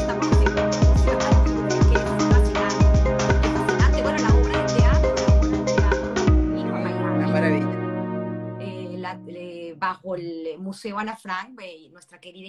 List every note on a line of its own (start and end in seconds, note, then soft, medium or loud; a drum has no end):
0.00 6.23 C3 medium
0.00 6.24 G#3 medium
0.00 6.24 D#4 medium
0.08 djembe tone medium
0.22 0.31 D#4 medium
0.22 maracas medium
0.32 0.45 G#4 medium
0.32 kick loud
0.32 djembe tone medium
0.32 djembe bass medium
0.32 maracas medium
0.46 cross-stick medium
0.46 maracas soft
0.57 0.70 D#5 medium
0.57 djembe slap medium
0.57 djembe tone medium
0.72 maracas medium
0.82 0.94 D#5 medium
0.82 kick loud
0.82 djembe tone medium
0.82 maracas medium
0.96 kick medium
0.96 maracas soft
1.07 1.19 C5 medium
1.07 djembe tone medium
1.20 djembe slap medium
1.20 maracas medium
1.32 1.44 D#5 medium
1.32 kick loud
1.32 djembe tone medium
1.32 maracas medium
1.46 1.55 D#4 medium
1.46 maracas soft
1.56 djembe tone medium
1.70 1.76 F#4 medium
1.70 maracas medium
1.81 kick loud
1.81 djembe tone medium
1.81 maracas medium
1.95 2.05 D#5 medium
1.95 cross-stick medium
1.95 maracas soft
2.06 djembe tone medium
2.19 2.30 D#4 medium
2.19 djembe slap medium
2.19 maracas medium
2.31 2.43 G#4 medium
2.31 kick loud
2.31 djembe tone medium
2.31 djembe bass medium
2.31 maracas medium
2.45 maracas soft
2.55 2.68 D#5 medium
2.55 djembe slap medium
2.55 djembe tone medium
2.70 maracas medium
2.80 2.93 D#5 medium
2.80 kick loud
2.80 djembe tone medium
2.80 maracas medium
2.94 kick medium
2.94 maracas soft
3.05 3.18 C5 medium
3.05 djembe tone medium
3.19 djembe slap medium
3.19 maracas medium
3.29 3.43 D#5 medium
3.29 kick loud
3.29 cross-stick medium
3.29 djembe tone medium
3.29 djembe bass medium
3.29 maracas medium
3.43 3.54 D#4 medium
3.43 djembe slap loud
3.43 maracas soft
3.55 djembe tone medium
3.69 3.75 F#4 medium
3.69 cross-stick medium
3.69 maracas medium
3.79 kick loud
3.79 djembe tone medium
3.79 maracas medium
3.93 4.03 D#5 medium
3.93 maracas soft
4.04 djembe tone medium
4.18 4.28 D#4 medium
4.18 maracas medium
4.28 4.42 G#4 medium
4.28 kick loud
4.28 djembe tone medium
4.28 djembe bass medium
4.28 maracas medium
4.43 maracas soft
4.54 4.66 D#5 medium
4.54 djembe slap medium
4.54 djembe tone medium
4.68 maracas medium
4.79 4.91 D#5 medium
4.79 kick loud
4.79 djembe tone medium
4.79 maracas medium
4.92 kick medium
4.92 maracas soft
5.03 5.16 C5 medium
5.03 djembe tone medium
5.17 djembe slap medium
5.17 maracas medium
5.27 5.41 D#5 medium
5.27 kick loud
5.27 djembe tone medium
5.27 maracas medium
5.42 5.52 D#4 medium
5.42 maracas soft
5.53 djembe tone medium
5.67 5.77 C5 medium
5.67 maracas medium
5.78 kick loud
5.78 cross-stick medium
5.78 djembe tone medium
5.78 maracas medium
5.92 6.02 C5 medium
5.92 cross-stick medium
5.92 maracas soft
6.03 djembe tone medium
6.16 6.27 F#4 medium
6.16 djembe slap medium
6.16 maracas medium
6.27 9.88 A#2 medium
6.27 9.88 F#3 medium
6.27 9.88 D#4 medium
6.27 6.51 D#4 medium
6.27 kick loud